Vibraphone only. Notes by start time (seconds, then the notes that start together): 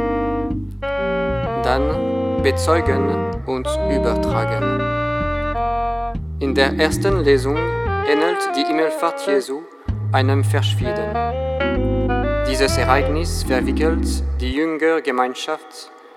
0.03 A#3 C4 D4 D#4
0.97 F3 A#3 C#4 G4
1.92 A#3 C4 E4 A#4
2.86 F3 G#3 D#4 G4
3.80 F3 G#3 D#4 G4
4.57 G#3 C4 D4 G4
6.45 G3 D4 D#4 F4
11.59 G#3 B3 C4 E4 F#4
13.45 G#3 C4 C#4 D#4 F4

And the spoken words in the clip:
Dann bezeugen und übertragen. In der ersten Lesung ähnelt die Himmelfahrt Jesu einem Verschwieden. Dieses Ereignis verwickelt die Jüngergemeinschaft